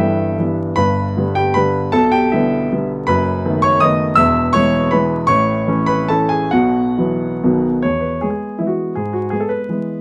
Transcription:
grand piano
Already playing: G1 G2 G4 E5 G5
0.00 E3 G3 B3 E4
0.39 E3 G3 B3
0.76 G1 G2 B4 B5
1.17 D3 G3 B3
1.35 G4 G5
1.54 D3 G3 B3 B4 B5
1.92 B1 B2 A4 A5
2.12 G4 G5
2.32 D3 G3 B3 E4 E5
2.72 D3 G3 B3
3.07 F#1 F#2 B4 B5
3.45 D#3 A3 B3
3.62 C#5 C#6
3.80 D#3 A3 B3 D#5 D#6
4.15 E1 E2 E5 E6
4.53 E3 G#3 B3 C#5 C#6
4.91 E3 G#3 B3 B4 B5
5.27 A1 A2 C#5 C#6
5.67 E3 A3 C#4
5.86 B4 B5
6.08 E3 A3 C#4 A4 A5
6.29 G#4 G#5
6.51 B1 B2 F#4 F#5
6.98 E3 F#3 B3
7.43 B1 B2 D#3 F#3 B3
7.82 E2 C#5
8.00 B4
8.21 G#3 B3 G#4
8.30 G#4
8.58 E3 G#3 B3 E4
8.67 F#4
8.95 G#2 G#4
9.13 F#4
9.30 G#3 B3 G#4
9.40 A4
9.49 B4
9.69 E3 G#3 B3

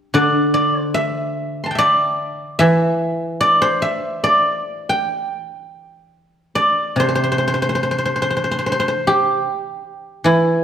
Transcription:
guzheng
Already playing: G4
0.14 D3 D5
0.54 D5
0.79 C5
0.94 E5
1.64 A5 C6
1.71 G5
1.75 D5 E5
2.59 E3 E5
3.41 D5
3.62 C5
3.82 E5
4.24 D5
4.89 G5
6.55 D5
6.96 C3 C5
7.09 C5
7.15 C5
7.24 C5
7.32 C5
7.38 C5
7.48 C5
7.54 C5
7.62 C5
7.69 C5
7.75 C5
7.83 C5
7.91 C5
7.98 C5
8.05 C5
8.16 C5
8.22 C5
8.30 C5
8.37 C5
8.44 C5
8.51 C5
8.59 C5
8.66 C5
8.72 C5
8.80 C5
8.88 C5
9.07 G4
10.24 E3 E4

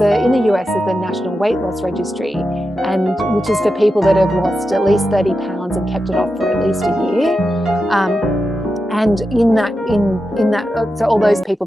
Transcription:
grand piano
Already playing: D#2 D#5
0.11 A#4 F#5
0.24 G#3 A#3 B3 F#4
0.67 G#2 D#5 A#5
1.08 G#3 A#3 C4 F#4
1.50 D#2 D#3
1.92 G#3 A#3 C4 F#4
2.34 C#2 F3
2.76 C4 C#4 F4 C5 F#5
3.06 G#4 F5
3.18 G#1 F5 C#6
3.46 D#5 C6
3.60 C4 C#4 F4
4.02 C2 E3 D5 A#5
4.30 D5 A#5
4.43 A#3 C4 D4 E4 A#4 F#5
4.72 A#4 G5
4.86 G1 G2
5.28 A#3 C4 D4 E4
5.70 B1
6.12 A#3 B3 C#4 D#4 F#4 D#5
6.40 F#4 D#5
6.53 F#1
6.82 G#4 F5
6.96 A#3 B3 C#4 D#4
7.24 G#4 D#5
7.38 F2
7.66 G#4 F5
7.80 G#3 D#4 F4
8.07 G4 D#5
8.22 A#1 D3 F#4 D5
8.64 G#3 A#3 D4 F#4
9.05 A#1
9.47 G#3 A#3 C4 C#4
9.52 C5
9.77 A#4
9.89 F1
9.94 A#4
10.31 G#3 A#3 C4 C#4
10.36 C5
10.62 A#4
10.74 D#2
11.15 F#3 C#4 D#4 F4
11.21 C#5

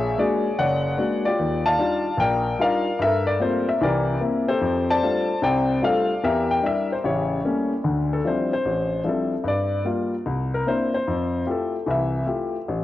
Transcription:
grand piano
Already playing: A#1 G#4 C#5 E5
0.18 G#3 A#3 D4 F#4 G#4 D5
0.59 F#1 C#5 D5 F#5
0.98 G#3 A#3 D4 F#4
1.25 F4 G4 D5
1.39 D#2
1.66 D5 F5 A5
1.79 G3 D4 D#4 F4
2.17 A#1 A#4 D5 G5
2.59 G3 D4 D#4 F4 D5 F5
2.63 A#4
2.99 G2 A4 A#4 E5
3.27 D5
3.39 G3 A3 A#3 C4 F4 C5
3.69 E5
3.81 C2 E3 G4 A#4 D5
4.21 A#3 C4 E4
4.48 G4 A4 C5
4.61 F2
4.90 C5 D5 A5
5.03 G3 A3 D4 F4
5.42 C2 C3 C5 D5 G5
5.82 G3 A3 D4 F4 A4 D5 F5
6.23 E2 G4 A#4 E5
6.51 G5
6.63 G3 D4 E4 E5
6.92 C5
7.04 A1 C#3 E4 G4 C#5
7.45 G3 A3 A#3 C#4
7.84 D2 D3
8.13 A4
8.25 F3 G3 C4 D4 E4 C5
8.53 C5
8.65 A1
9.04 F3 G3 C4 D4 E4 G#4
9.08 A4
9.44 G2
9.48 D5
9.85 G3 A#3 F4
10.26 C2
10.54 A#4
10.66 A#3 C4 D4 E4 C5
10.94 C5
11.07 F2
11.46 A3 E4 F4 G4
11.51 A4
11.86 C2 E3
11.90 E5
12.26 A3 E4 F4 G4
12.68 A1

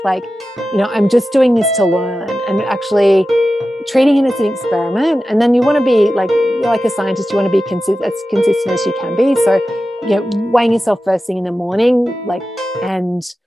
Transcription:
steel-string acoustic guitar
Already playing: C3 A#4
0.23 A4
0.40 C5
0.51 A4
0.56 C3 C5
0.90 A#4
1.56 C3
1.61 E5
1.92 A#4
2.28 C5
2.58 C3 A#4
2.92 A#4
3.29 A#4
3.60 C3
3.94 E4
4.30 C5
4.61 C3 A#4
5.62 C3 C5
5.98 A#4
6.29 A#4
6.63 C3 C5
7.00 A#4
7.30 C5
7.66 C3
8.01 A#4
8.35 A#4
8.66 C3 C5
9.00 A#4
9.36 A#4
9.68 C3 A#4
10.02 E4
10.69 C3
11.72 C3
12.06 E4
12.40 A4
12.57 C5
12.75 C3 A#4

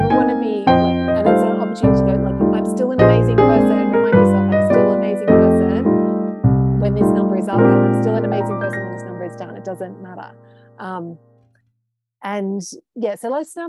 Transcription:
grand piano
Already playing: A#4 G5
0.10 A#3 C4 D#4 D#5 G#5
0.66 F2 C5 D#5 G5
1.08 D#5
1.24 G3 A3 D#4 F4 A4 C5 F5
1.83 C2 G4 A4 D5
2.40 G3 A3 D#4 F4
2.98 A#1 G#4 C5 D#5
3.38 C4 D4 G#4
3.56 G#3 A#3 C4 D4
3.93 A#4
4.12 G2 D4 F4 B4
4.52 D#5
4.70 G3 B3 F4 B4 D5
5.28 F2 A3 A4 D#5
5.32 G4
5.85 G3 A3 D#4 F4
6.44 C2
7.00 G3 A3 D#4 F4
7.53 A#2 G#3
7.58 C4 D4 A#4
7.64 G4
8.16 A#4
8.23 D5
8.32 G5
8.41 A#5
8.51 D6
8.61 G6
8.73 A#6

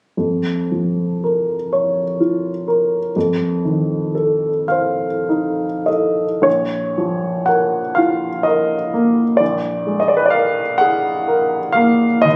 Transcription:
grand piano
0.17 F2
0.71 F3
1.24 A#4
1.73 C#5
2.21 F4
2.68 A#4
3.16 F2
3.65 D#3
4.15 A4
4.68 C5 F5
5.29 D#4
5.86 A4 D#5
6.42 A#1 C#5
6.98 F3
7.46 A#4 F#5
7.95 F4 F5
8.43 A#4 D#5
8.94 A#3
9.37 A#1 D5
9.87 G#3
10.00 D#5
10.08 D5
10.17 B4
10.26 D5
10.30 A#4 F5
10.78 G#4 F#5
11.28 A#4
11.72 A#3 F5
12.22 D#2 D#5

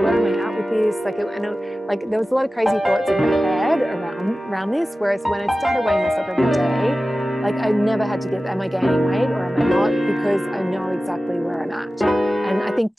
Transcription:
upright piano
0.00 G3 D4
0.08 F4
0.12 A#4
2.66 D5 G5
2.85 C5 F5
3.08 G4 D5
3.19 D#3
3.23 A#3
3.28 G4
3.32 D5
5.25 A#5
5.48 G5
5.65 F5
5.87 D#5
6.04 D#5
6.38 C3
6.42 A#3
6.47 D#4
6.51 D5
8.82 C3 A#3
8.87 D#4 A#4
9.57 D3 A#3
9.64 F4 F#4
9.71 C5
12.01 G#3 D#4
12.05 F#4 B4

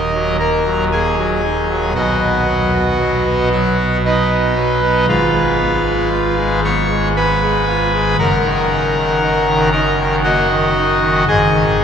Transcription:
pipe organ
Already playing: D#1 D#2 D#4 A#4 D#5
0.14 F#3
0.39 A#3 A#4 A#5
0.65 F#3
0.92 A#3 G#4 G#5
1.18 F#3
1.43 D#4
1.69 F#3
1.95 B1 B2 F#4 D#5 F#5
2.21 B3
2.47 F#3
2.75 B3
3.00 F#3
3.26 B3
3.52 F#3 F#4 F#5
3.78 B3
4.05 D#4 B4 D#5
4.31 B3
4.56 F#3
4.82 B3
5.08 G#1 G#2 F4 B4 F5
5.34 G#3
5.59 B3
5.86 G#3
6.11 F4
6.38 G#3
6.64 B3 C#5 C#6
6.90 G#3
7.16 B3 B4 G#5 B5
7.42 G#3
7.68 F4
7.94 G#3
8.18 F#1 F#2 A#4 F#5 A#5
8.45 D#3
8.71 D#4
8.97 D#3
9.22 D#4
9.47 D#3
9.72 D#4 A#4 A#5
9.99 D#3
10.24 A#3 F#4 D#5 F#5
10.49 D#3
10.75 D#4
11.01 D#3
11.28 G#1 G#2 G#4 D#5 G#5
11.53 D#3
11.79 D#4

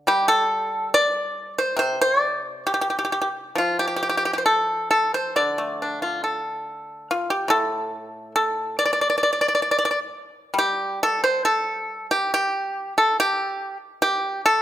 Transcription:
pipa
Already playing: D3
0.07 G3 G4
0.28 A4
0.94 D5
1.58 C5
1.77 C3 C5
2.01 C5
2.19 D5
2.67 G4
2.74 G4
2.81 G4
2.90 G4
2.99 G4
3.05 G4
3.12 G4
3.21 G4
3.55 F3 F4
3.79 G4
3.88 G4
3.96 G4
4.03 G4
4.09 G4
4.17 G4
4.25 G4
4.33 G4
4.38 C5
4.46 A4
4.91 A4
5.14 C5
5.36 D3 D5
5.58 A3
5.82 D4
6.02 F4
6.24 A4
7.11 F4
7.30 G4
7.48 A2 A4
8.36 A4
8.79 D5
8.85 D5
8.93 D5
9.01 D5
9.10 D5
9.18 D5
9.23 D5
9.33 D5
9.41 D5
9.48 D5
9.55 D5
9.62 D5
9.71 D5
9.79 D5
9.85 D5
9.91 D5
10.54 G3
10.58 G4
11.03 A4
11.24 C5
11.45 A4
12.11 G4
12.34 G4
12.98 A4
13.20 G4
14.02 G4
14.46 A4

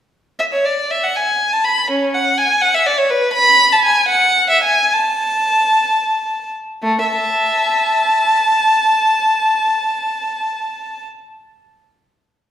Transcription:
violin
0.39 E5
0.53 C#5
0.65 D5
0.90 E5
1.04 F#5
1.16 G#5
1.52 A5
1.64 B5
1.91 C#4
2.15 F#5
2.38 G#5
2.61 F#5
2.75 E5
2.86 D5
2.98 C#5
3.10 B4
3.34 B5
3.72 A5
3.85 G#5
4.09 F#5
4.50 E5
4.64 G#5
4.93 A5
6.83 A3
7.04 E5 A5

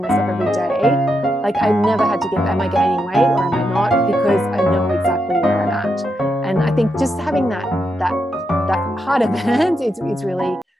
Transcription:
grand piano
0.03 E5
0.09 G#2 C4 F#5
0.40 E5
0.46 C4 D#4 G#4 D#5
0.70 C#5
0.83 C#3 F4 F5
1.07 D#5
1.23 B3 C#4 G#4 F5
1.55 G#5
1.61 G#2
1.84 B5
1.98 B3 C#4 F4 C#6
2.22 A#5
2.36 F#2 A#3
2.60 A#5
2.75 A#3 C#4 F#4 G#5
2.98 A#5
3.14 C#3 F4 G#5
3.37 B5
3.52 B2 D#4 A#5
3.75 G#5
3.90 A#2 C#4 F5
4.13 C#5
4.28 G#2 B3 B4
4.58 C#5
4.66 F#2 A#3
4.89 D#5
5.04 A#3 C#4 F#4 F5
5.30 F#5
5.35 F5
5.43 G#2 C4 D#5
5.67 F5
5.83 G#3 C4 F#4 D#5
6.04 C5
6.19 C#3 C#5
6.56 D#2 D#3
6.94 F2 F3
7.32 G#2 G#3 F#4 C#5 F#5
7.63 A#4 F#5 A#5
7.71 F#2
8.04 B5
8.10 A#3 C#4 F#4 C#5 C#6
8.33 D#5 D#6
8.49 F#2 D5 D6
8.72 C5 A5 C6
8.85 A3 D#4 F#4
9.09 B4 G#5 B5
9.24 G#2
9.47 G#4 F5 G#5
9.63 B3 C#4 F4
10.01 C#3
10.39 B3 C#4 F4 B4 G#5 B5

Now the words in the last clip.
myself every day, like I never had to get, am I gaining weight or am I not? Because I know exactly where I'm at. And I think just having that, that, that heart event is, is really